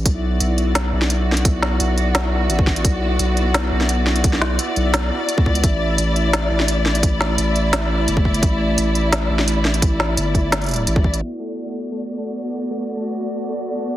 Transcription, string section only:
\new Staff \with { instrumentName = "String section" } { \time 4/4 \key b \minor \tempo 4 = 172 << { d''1~ | d''1~ | d''1~ | d''1~ |
d''1~ | d''1~ | d''1~ | d''1 |
d''1~ | d''1 | } \\ { <b fis'>1~ | <b fis'>1~ | <b fis'>1~ | <b fis'>1 |
<a e'>1~ | <a e'>1~ | <a e'>1~ | <a e'>1 |
<b fis'>1~ | <b fis'>1 | } >> }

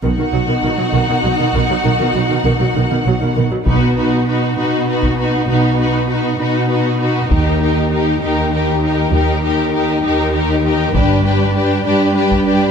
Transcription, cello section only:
\new Staff \with { instrumentName = "Cello section" } { \clef bass \time 6/8 \key b \major \tempo 4. = 66 b,16 b,16 b,16 b,16 b,16 b,16 b,16 b,16 b,16 b,16 b,16 b,16 | b,16 b,16 b,16 b,16 b,16 b,16 b,16 b,16 b,16 b,16 b,16 b,16 | b,4~ b,16 r16 b,4~ b,16 r16 | b,4~ b,16 r16 b,4~ b,16 r16 |
dis,4~ dis,16 r16 dis,4~ dis,16 r16 | dis,4~ dis,16 r16 dis,4~ dis,16 r16 | g,4~ g,16 r16 g,4~ g,16 r16 | }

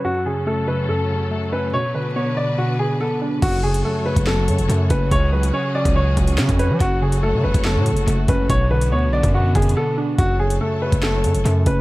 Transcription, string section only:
\new Staff \with { instrumentName = "String section" } { \time 4/4 \key fis \minor \tempo 4 = 142 << { <fis, cis' a'>1 | <b, d' b'>1 | <fis a' cis''>1 | <cis gis'>1 |
<fis a' cis''>1 | d'1 | <fis a' cis''>1 | } \\ { fis1~ | fis1 | fis'1 | cis'1 |
r1 | b1 | r1 | } >> }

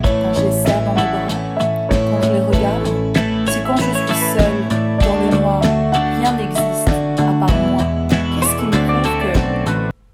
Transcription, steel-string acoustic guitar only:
\new Staff \with { instrumentName = "Steel-string acoustic guitar" } { \time 4/4 \key a \major \tempo 4 = 97 <a, e a cis' e'>8 <a cis' e'>8 <a, e a cis' e'>8 <a cis' e'>8 <e a cis' e'>8 <a cis' e'>8 <a, e a cis' e'>8 <a cis' e'>8 | <a, e a cis' e'>8 <a cis' e'>8 <a, e a cis' e'>8 <a cis' e'>8 <e a cis' e'>8 <a cis' e'>8 <a, e a cis' e'>8 <a e'>8 | <d a d' fis'>8 <a d' fis'>8 <d a d' fis'>8 <a d' fis'>8 <d a d' fis'>8 <a d' fis'>8 <d a d' fis'>8 <a d' fis'>8 | <e, b, e gis b e'>8 <e gis b e'>8 <e, b, e gis b e'>8 <e gis b e'>8 <d a c' fis'>8 <a c' fis'>8 <d a c' fis'>8 <a c' fis'>8 | }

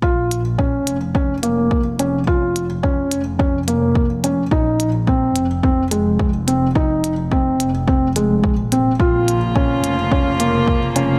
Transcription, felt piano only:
\new Staff \with { instrumentName = "Felt piano" } { \time 4/4 \key bes \minor \tempo 4 = 107 f'4 des'4 des'8 bes4 des'8 | f'4 des'4 des'8 bes4 des'8 | ees'4 c'4 c'8 aes4 c'8 | ees'4 c'4 c'8 aes4 c'8 |
f'4 des'4 des'8 bes4 des'8 | }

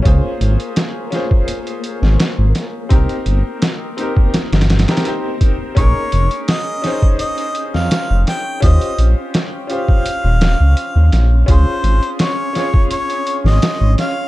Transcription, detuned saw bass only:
\new Staff \with { instrumentName = "Detuned saw bass" } { \clef bass \time 4/4 \key des \lydian \tempo 4 = 84 des,16 r16 aes,,16 r2 aes,,16 r16 aes,,16 r8 | c,16 r16 g,,16 r4. g,,16 g,,16 r4 r16 | bes,,16 r16 f,,16 r2 f,16 r16 f,,16 r8 | ees,16 r16 bes,,16 r4. ees,,8 des,16 r16 ees,16 bes,,8 |
des,16 r16 aes,,16 r2 aes,,16 r16 aes,,16 r8 | }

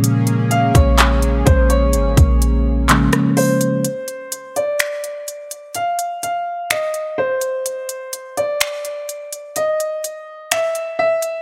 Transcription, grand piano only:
\new Staff \with { instrumentName = "Grand piano" } { \time 4/4 \key bes \major \tempo 4 = 63 r8 f''16 des''8. c''16 des''4.~ des''16 c''8~ | c''8. d''4~ d''16 f''8 f''8 ees''8 c''8~ | c''8. d''4~ d''16 ees''4 e''8 e''8 | }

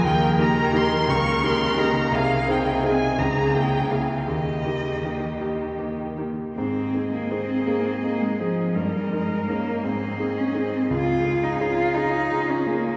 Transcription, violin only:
\new Staff \with { instrumentName = "Violin" } { \time 6/8 \key aes \major \tempo 4. = 56 g''8 bes''8 c'''8 des'''8 c'''8 bes''8 | f''8 g''8 aes''8 bes''8 g''8 f''8 | ees''4. r4. | ees''2. |
ees''4. ees''4. | f''2. | }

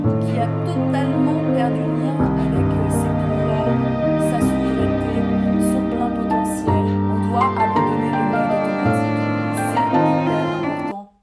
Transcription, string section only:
\new Staff \with { instrumentName = "String section" } { \time 6/8 \key g \minor \tempo 4. = 55 <c' ees' f'>2. | <bes g' ees''>2.~ | <bes g' ees''>2. | <d bes g'>2. |
<ees c' f'>2. | }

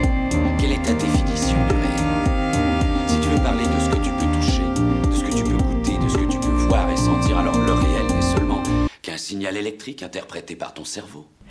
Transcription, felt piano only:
\new Staff \with { instrumentName = "Felt piano" } { \time 4/4 \key bes \major \tempo 4 = 108 c'8 d'16 c'16 d'16 c'16 bes16 d'16 c'16 bes16 c'8 d'16 c'16 d'8 | c'8 d'16 c'16 d'16 c'16 bes16 d'16 c'16 bes16 c'8 d'16 c'16 d'8 | c'8 d'16 c'16 d'16 c'16 bes16 d'16 c'16 bes16 c'8 d'16 c'16 d'8 | c'8 d'16 c'16 d'16 c'16 bes16 d'16 c'16 bes16 c'8 d'16 c'16 d'8 | }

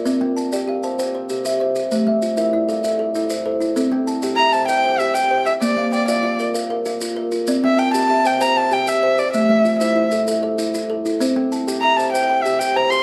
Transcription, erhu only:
\new Staff \with { instrumentName = "Erhu" } { \time 12/8 \key c \mixolydian \tempo 4. = 129 r1. | r1. | r2 bes''8 a''8 g''4 e''8 g''4 e''8 | d''4 d''8 d''4 r2. r8 |
r8 e''8 g''8 a''4 g''8 bes''8 a''8 g''8 e''4 d''8 | e''4. e''4 r2. r8 | r2 bes''8 a''8 g''4 e''8 g''8 bes''8 c'''8 | }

